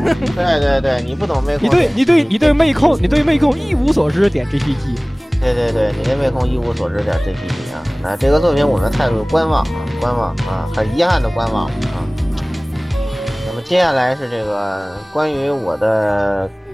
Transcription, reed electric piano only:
0.00 2.39 G#3 medium
0.00 2.41 B3 medium
0.00 2.42 D#4 medium
0.00 2.44 F#4 medium
2.75 5.28 B3 medium
2.75 5.29 C#4 medium
2.80 5.31 D#4 medium
2.80 5.32 A#4 medium
5.64 8.17 C#4 medium
5.64 8.19 E4 medium
5.70 8.20 F#4 medium
5.70 8.22 A#4 medium
8.53 11.40 G#3 medium
8.53 11.42 B3 medium
8.59 11.43 D#4 medium
8.59 11.45 F#4 medium
11.42 13.62 G#3 medium
11.42 13.62 B3 medium
11.48 13.62 D#4 medium
11.48 13.62 F#4 medium

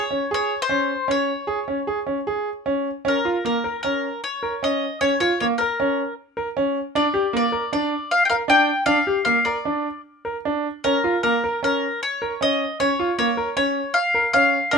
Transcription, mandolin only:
0.00 0.30 C#5 medium
0.34 0.62 C#5 medium
0.62 1.11 C5 loud
1.11 2.64 C#5 medium
3.08 3.44 A#4 medium
3.46 3.82 A#4 medium
3.83 4.20 A#4 medium
4.24 4.63 C#5 medium
4.64 5.01 D#5 medium
5.01 5.19 C#5 medium
5.20 5.39 C#5 medium
5.40 5.46 C#5 medium
5.58 6.13 A#4 medium
6.96 7.35 D5 medium
7.37 7.72 D5 medium
7.73 8.12 D5 medium
8.11 8.25 F5 medium
8.25 8.29 G5 medium
8.30 8.35 F5 medium
8.50 8.85 G5 loud
8.86 9.24 F5 loud
9.25 9.44 F5 medium
9.45 10.01 D5 medium
10.84 11.22 A#4 medium
11.23 11.60 A#4 medium
11.64 12.02 A#4 medium
12.03 12.42 C#5 medium
12.42 12.80 D#5 medium
12.80 13.17 C#5 medium
13.19 13.56 C#5 medium
13.57 13.98 C#5 medium
13.94 14.32 F5 loud
14.33 14.75 F5 loud
14.71 14.78 A#4 medium

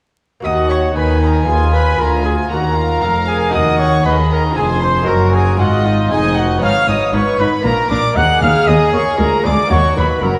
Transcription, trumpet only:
0.44 0.71 D#5 medium
0.69 0.95 C#5 medium
0.97 1.21 B4 medium
1.22 1.50 A#4 medium
1.48 1.75 G#4 medium
1.73 2.01 B4 medium
1.99 2.24 A#4 medium
2.24 2.36 G#4 medium
2.51 2.78 F#4 medium
2.76 3.02 F4 medium
3.02 3.14 A#4 medium
3.28 3.53 G#4 medium
3.54 3.81 D#5 medium
3.80 4.05 C#5 medium
4.06 4.17 B4 medium
4.32 4.43 A#4 medium
4.58 4.69 G#4 medium
4.83 5.10 C5 medium
5.08 5.36 A#4 medium
5.35 5.59 G#4 medium
5.60 5.88 F#4 medium
5.86 6.13 D#4 medium
6.12 6.37 G#4 medium
6.38 6.62 F#4 medium
6.63 6.88 F5 loud
6.89 7.13 D#5 medium
7.13 7.38 C#5 medium
7.39 7.51 B4 medium
7.64 7.89 A#4 medium
7.91 8.18 D5 loud
8.17 8.41 F#5 loud
8.42 8.69 F5 loud
8.68 8.92 D#5 medium
8.93 9.18 C#5 medium
9.19 9.46 A#4 medium
9.44 9.72 D5 medium
9.70 9.96 C#5 loud
9.96 10.24 B4 medium
10.22 10.40 A#4 medium

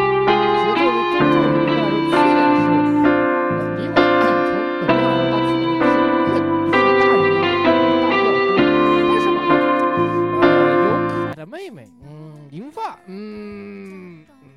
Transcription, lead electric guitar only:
0.00 0.31 G4 medium
0.29 0.71 G#4 loud
0.76 1.35 F4 medium
1.35 1.63 E4 medium
1.69 2.15 E4 medium
2.16 3.02 D4 medium
4.90 6.73 E4 medium
6.74 7.43 G4 loud
7.43 7.65 F4 medium
7.65 8.11 E4 medium
8.11 8.57 G4 medium
8.58 11.31 F4 medium

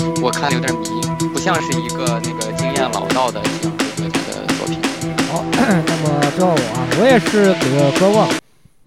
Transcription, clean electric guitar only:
0.16 0.21 E3 medium
0.51 0.60 E3 medium
0.68 0.73 E3 medium
1.03 1.12 E3 medium
1.20 1.25 E3 medium
1.55 1.64 E3 medium
1.72 1.77 E3 medium
2.07 2.16 E3 medium
2.24 2.29 E3 medium
2.59 2.68 E3 loud
2.76 2.82 G3 medium
3.11 3.16 E3 medium
3.45 3.55 E3 medium
3.63 3.68 E3 medium
3.97 4.07 E3 medium
4.15 4.20 E3 medium
4.49 4.59 E3 medium
4.67 4.72 E3 medium
5.01 5.11 E3 medium
5.19 5.24 E3 medium
5.53 5.63 E3 medium
5.71 5.76 E3 medium
6.05 6.15 E3 medium
6.23 6.28 E3 medium
6.57 6.67 E3 medium
6.75 6.80 E3 medium
7.09 7.19 E3 medium
7.27 7.32 E3 medium
7.61 7.71 E3 medium
7.79 7.84 E3 medium
8.13 8.23 E3 medium
8.31 8.36 E3 medium

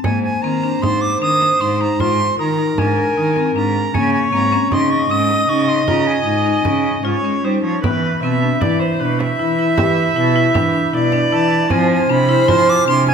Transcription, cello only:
0.04 0.39 G#2 medium
0.43 0.78 D#3 medium
0.83 1.17 G#2 medium
1.21 1.56 D#3 medium
1.61 1.95 G#2 medium
2.00 2.34 G#2 medium
2.39 2.74 D#3 medium
2.78 3.12 G#2 medium
3.17 3.51 D#3 medium
3.56 3.90 G#2 medium
3.95 4.28 C#3 medium
4.34 4.67 G#2 medium
4.72 5.06 C#3 medium
5.10 5.44 G#2 medium
5.49 5.83 C#3 medium
5.87 6.22 C#3 medium
6.26 6.60 G#2 medium
6.65 7.00 C#3 medium
7.04 7.22 G#2 medium
7.24 7.42 G#3 medium
7.44 7.62 G3 medium
7.64 7.81 F3 medium
7.84 8.18 E3 medium
8.23 8.57 B2 medium
8.62 8.96 E3 medium
9.01 9.35 B2 medium
9.40 9.74 E3 medium
9.79 10.12 E3 medium
10.16 10.50 B2 medium
10.55 10.89 E3 medium
10.94 11.28 B2 medium
11.33 11.67 E3 medium
11.71 12.05 F3 loud
12.09 12.44 C3 medium
12.49 12.83 F3 medium
12.88 13.14 C3 medium

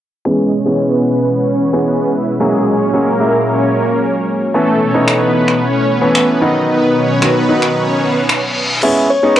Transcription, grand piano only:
0.25 0.49 E3 medium
0.25 0.49 G#3 medium
0.25 0.50 B3 medium
0.25 0.50 C#4 medium
0.65 1.29 E3 medium
0.65 1.29 G#3 medium
0.65 1.30 B3 medium
0.65 1.30 C#4 medium
1.73 2.13 E3 medium
1.73 2.13 G#3 medium
1.73 2.13 B3 medium
1.73 2.13 C#4 medium
2.40 2.72 F#3 medium
2.40 2.72 G#3 medium
2.40 2.72 A#3 medium
2.40 2.72 C#4 medium
2.94 3.10 F#3 medium
2.94 3.10 G#3 medium
2.94 3.10 A#3 medium
2.94 3.10 C#4 medium
3.20 3.84 F#3 medium
3.20 3.84 G#3 medium
3.20 3.84 A#3 medium
3.20 3.84 E4 medium
4.54 4.78 E3 medium
4.54 4.78 A3 medium
4.54 4.78 B3 medium
4.54 4.78 C#4 medium
4.94 5.58 E3 medium
4.94 5.58 A3 medium
4.94 5.58 B3 medium
4.94 5.58 D#4 medium
6.01 6.41 E3 medium
6.01 6.41 A3 medium
6.01 6.40 B3 medium
6.01 6.41 C#4 medium
6.41 7.06 D#3 medium
6.41 7.06 F#3 medium
6.41 7.06 B3 medium
6.41 7.06 D#4 medium
7.22 7.38 D#3 medium
7.22 7.38 F#3 medium
7.22 7.38 B3 medium
7.22 7.38 F#4 medium
7.49 8.12 D#3 medium
7.49 8.13 F#3 medium
7.49 8.13 B3 medium
7.49 8.13 D#4 medium
8.83 9.07 G#3 medium
8.83 9.07 B3 medium
8.83 9.07 C#4 medium
8.83 9.07 E4 medium
9.23 9.39 G#3 medium
9.23 9.39 B3 medium
9.23 9.39 C#4 medium
9.23 9.39 D#4 medium

